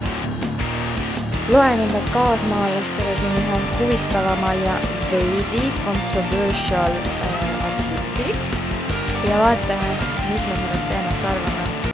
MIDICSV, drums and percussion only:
0, 0, Header, 1, 2, 480
1, 0, Start_track
1, 0, Tempo, 368550
1, 63, Time_signature, 4, 2, 24, 8
1, 15516, End_track
2, 0, Start_track
2, 0, Title_t, "Drums"
2, 74, Note_on_c, 9, 36, 103
2, 77, Note_on_c, 9, 49, 87
2, 204, Note_off_c, 9, 36, 0
2, 208, Note_off_c, 9, 49, 0
2, 311, Note_on_c, 9, 49, 62
2, 442, Note_off_c, 9, 49, 0
2, 546, Note_on_c, 9, 49, 76
2, 555, Note_on_c, 9, 38, 106
2, 676, Note_off_c, 9, 49, 0
2, 685, Note_off_c, 9, 38, 0
2, 791, Note_on_c, 9, 36, 109
2, 797, Note_on_c, 9, 49, 68
2, 921, Note_off_c, 9, 36, 0
2, 928, Note_off_c, 9, 49, 0
2, 1038, Note_on_c, 9, 49, 85
2, 1168, Note_off_c, 9, 49, 0
2, 1270, Note_on_c, 9, 36, 92
2, 1284, Note_on_c, 9, 49, 58
2, 1400, Note_off_c, 9, 36, 0
2, 1414, Note_off_c, 9, 49, 0
2, 1517, Note_on_c, 9, 49, 82
2, 1526, Note_on_c, 9, 38, 111
2, 1647, Note_off_c, 9, 49, 0
2, 1656, Note_off_c, 9, 38, 0
2, 1744, Note_on_c, 9, 36, 115
2, 1751, Note_on_c, 9, 49, 64
2, 1874, Note_off_c, 9, 36, 0
2, 1882, Note_off_c, 9, 49, 0
2, 1983, Note_on_c, 9, 36, 109
2, 1989, Note_on_c, 9, 49, 83
2, 2113, Note_off_c, 9, 36, 0
2, 2120, Note_off_c, 9, 49, 0
2, 2216, Note_on_c, 9, 49, 61
2, 2347, Note_off_c, 9, 49, 0
2, 2460, Note_on_c, 9, 49, 66
2, 2469, Note_on_c, 9, 38, 100
2, 2590, Note_off_c, 9, 49, 0
2, 2600, Note_off_c, 9, 38, 0
2, 2694, Note_on_c, 9, 49, 65
2, 2696, Note_on_c, 9, 36, 107
2, 2824, Note_off_c, 9, 49, 0
2, 2827, Note_off_c, 9, 36, 0
2, 2938, Note_on_c, 9, 36, 105
2, 2941, Note_on_c, 9, 49, 89
2, 3069, Note_off_c, 9, 36, 0
2, 3071, Note_off_c, 9, 49, 0
2, 3180, Note_on_c, 9, 49, 57
2, 3311, Note_off_c, 9, 49, 0
2, 3904, Note_on_c, 9, 36, 111
2, 3912, Note_on_c, 9, 52, 64
2, 3912, Note_on_c, 9, 57, 121
2, 4034, Note_off_c, 9, 36, 0
2, 4042, Note_off_c, 9, 52, 0
2, 4042, Note_off_c, 9, 57, 0
2, 4141, Note_on_c, 9, 36, 96
2, 4271, Note_off_c, 9, 36, 0
2, 4383, Note_on_c, 9, 36, 92
2, 4386, Note_on_c, 9, 52, 60
2, 4395, Note_on_c, 9, 38, 114
2, 4513, Note_off_c, 9, 36, 0
2, 4516, Note_off_c, 9, 52, 0
2, 4525, Note_off_c, 9, 38, 0
2, 4622, Note_on_c, 9, 36, 91
2, 4753, Note_off_c, 9, 36, 0
2, 4851, Note_on_c, 9, 52, 65
2, 4861, Note_on_c, 9, 36, 124
2, 4982, Note_off_c, 9, 52, 0
2, 4991, Note_off_c, 9, 36, 0
2, 5103, Note_on_c, 9, 36, 81
2, 5233, Note_off_c, 9, 36, 0
2, 5343, Note_on_c, 9, 52, 59
2, 5346, Note_on_c, 9, 36, 103
2, 5352, Note_on_c, 9, 38, 108
2, 5474, Note_off_c, 9, 52, 0
2, 5476, Note_off_c, 9, 36, 0
2, 5483, Note_off_c, 9, 38, 0
2, 5585, Note_on_c, 9, 36, 86
2, 5715, Note_off_c, 9, 36, 0
2, 5812, Note_on_c, 9, 52, 65
2, 5825, Note_on_c, 9, 36, 98
2, 5942, Note_off_c, 9, 52, 0
2, 5955, Note_off_c, 9, 36, 0
2, 6065, Note_on_c, 9, 36, 89
2, 6195, Note_off_c, 9, 36, 0
2, 6289, Note_on_c, 9, 52, 65
2, 6298, Note_on_c, 9, 38, 94
2, 6302, Note_on_c, 9, 36, 115
2, 6419, Note_off_c, 9, 52, 0
2, 6428, Note_off_c, 9, 38, 0
2, 6433, Note_off_c, 9, 36, 0
2, 6544, Note_on_c, 9, 36, 94
2, 6674, Note_off_c, 9, 36, 0
2, 6774, Note_on_c, 9, 52, 66
2, 6784, Note_on_c, 9, 36, 124
2, 6904, Note_off_c, 9, 52, 0
2, 6914, Note_off_c, 9, 36, 0
2, 7023, Note_on_c, 9, 36, 76
2, 7153, Note_off_c, 9, 36, 0
2, 7265, Note_on_c, 9, 36, 104
2, 7267, Note_on_c, 9, 52, 69
2, 7276, Note_on_c, 9, 38, 113
2, 7395, Note_off_c, 9, 36, 0
2, 7397, Note_off_c, 9, 52, 0
2, 7406, Note_off_c, 9, 38, 0
2, 7508, Note_on_c, 9, 36, 90
2, 7638, Note_off_c, 9, 36, 0
2, 7747, Note_on_c, 9, 36, 98
2, 7751, Note_on_c, 9, 52, 64
2, 7877, Note_off_c, 9, 36, 0
2, 7881, Note_off_c, 9, 52, 0
2, 7988, Note_on_c, 9, 36, 81
2, 8118, Note_off_c, 9, 36, 0
2, 8228, Note_on_c, 9, 36, 105
2, 8231, Note_on_c, 9, 52, 64
2, 8241, Note_on_c, 9, 38, 100
2, 8358, Note_off_c, 9, 36, 0
2, 8362, Note_off_c, 9, 52, 0
2, 8371, Note_off_c, 9, 38, 0
2, 8467, Note_on_c, 9, 36, 91
2, 8597, Note_off_c, 9, 36, 0
2, 8697, Note_on_c, 9, 52, 72
2, 8703, Note_on_c, 9, 36, 124
2, 8827, Note_off_c, 9, 52, 0
2, 8833, Note_off_c, 9, 36, 0
2, 8942, Note_on_c, 9, 36, 80
2, 9072, Note_off_c, 9, 36, 0
2, 9181, Note_on_c, 9, 52, 60
2, 9182, Note_on_c, 9, 36, 104
2, 9190, Note_on_c, 9, 38, 97
2, 9311, Note_off_c, 9, 52, 0
2, 9312, Note_off_c, 9, 36, 0
2, 9320, Note_off_c, 9, 38, 0
2, 9423, Note_on_c, 9, 36, 91
2, 9553, Note_off_c, 9, 36, 0
2, 9660, Note_on_c, 9, 52, 57
2, 9663, Note_on_c, 9, 36, 102
2, 9790, Note_off_c, 9, 52, 0
2, 9793, Note_off_c, 9, 36, 0
2, 9903, Note_on_c, 9, 36, 82
2, 10033, Note_off_c, 9, 36, 0
2, 10142, Note_on_c, 9, 52, 58
2, 10145, Note_on_c, 9, 36, 102
2, 10151, Note_on_c, 9, 38, 104
2, 10272, Note_off_c, 9, 52, 0
2, 10276, Note_off_c, 9, 36, 0
2, 10281, Note_off_c, 9, 38, 0
2, 10385, Note_on_c, 9, 36, 91
2, 10515, Note_off_c, 9, 36, 0
2, 10621, Note_on_c, 9, 52, 65
2, 10625, Note_on_c, 9, 36, 113
2, 10751, Note_off_c, 9, 52, 0
2, 10755, Note_off_c, 9, 36, 0
2, 10863, Note_on_c, 9, 36, 81
2, 10993, Note_off_c, 9, 36, 0
2, 11095, Note_on_c, 9, 52, 63
2, 11105, Note_on_c, 9, 38, 105
2, 11106, Note_on_c, 9, 36, 109
2, 11226, Note_off_c, 9, 52, 0
2, 11235, Note_off_c, 9, 38, 0
2, 11236, Note_off_c, 9, 36, 0
2, 11347, Note_on_c, 9, 36, 96
2, 11477, Note_off_c, 9, 36, 0
2, 11579, Note_on_c, 9, 49, 93
2, 11579, Note_on_c, 9, 52, 65
2, 11586, Note_on_c, 9, 36, 105
2, 11710, Note_off_c, 9, 49, 0
2, 11710, Note_off_c, 9, 52, 0
2, 11717, Note_off_c, 9, 36, 0
2, 11828, Note_on_c, 9, 36, 86
2, 11958, Note_off_c, 9, 36, 0
2, 12065, Note_on_c, 9, 52, 55
2, 12069, Note_on_c, 9, 36, 111
2, 12074, Note_on_c, 9, 38, 115
2, 12195, Note_off_c, 9, 52, 0
2, 12199, Note_off_c, 9, 36, 0
2, 12204, Note_off_c, 9, 38, 0
2, 12310, Note_on_c, 9, 36, 97
2, 12441, Note_off_c, 9, 36, 0
2, 12542, Note_on_c, 9, 52, 68
2, 12548, Note_on_c, 9, 36, 108
2, 12672, Note_off_c, 9, 52, 0
2, 12678, Note_off_c, 9, 36, 0
2, 12791, Note_on_c, 9, 36, 80
2, 12922, Note_off_c, 9, 36, 0
2, 13033, Note_on_c, 9, 36, 109
2, 13042, Note_on_c, 9, 52, 62
2, 13051, Note_on_c, 9, 38, 115
2, 13163, Note_off_c, 9, 36, 0
2, 13172, Note_off_c, 9, 52, 0
2, 13181, Note_off_c, 9, 38, 0
2, 13271, Note_on_c, 9, 36, 85
2, 13401, Note_off_c, 9, 36, 0
2, 13512, Note_on_c, 9, 36, 106
2, 13524, Note_on_c, 9, 52, 56
2, 13642, Note_off_c, 9, 36, 0
2, 13654, Note_off_c, 9, 52, 0
2, 13748, Note_on_c, 9, 36, 87
2, 13879, Note_off_c, 9, 36, 0
2, 13986, Note_on_c, 9, 36, 100
2, 13988, Note_on_c, 9, 52, 59
2, 13997, Note_on_c, 9, 38, 109
2, 14117, Note_off_c, 9, 36, 0
2, 14118, Note_off_c, 9, 52, 0
2, 14127, Note_off_c, 9, 38, 0
2, 14223, Note_on_c, 9, 36, 89
2, 14353, Note_off_c, 9, 36, 0
2, 14458, Note_on_c, 9, 52, 64
2, 14465, Note_on_c, 9, 36, 112
2, 14588, Note_off_c, 9, 52, 0
2, 14595, Note_off_c, 9, 36, 0
2, 14705, Note_on_c, 9, 36, 80
2, 14835, Note_off_c, 9, 36, 0
2, 14937, Note_on_c, 9, 52, 64
2, 14942, Note_on_c, 9, 36, 117
2, 14946, Note_on_c, 9, 38, 107
2, 15068, Note_off_c, 9, 52, 0
2, 15072, Note_off_c, 9, 36, 0
2, 15077, Note_off_c, 9, 38, 0
2, 15181, Note_on_c, 9, 36, 91
2, 15312, Note_off_c, 9, 36, 0
2, 15416, Note_on_c, 9, 52, 61
2, 15421, Note_on_c, 9, 36, 112
2, 15516, Note_off_c, 9, 36, 0
2, 15516, Note_off_c, 9, 52, 0
2, 15516, End_track
0, 0, End_of_file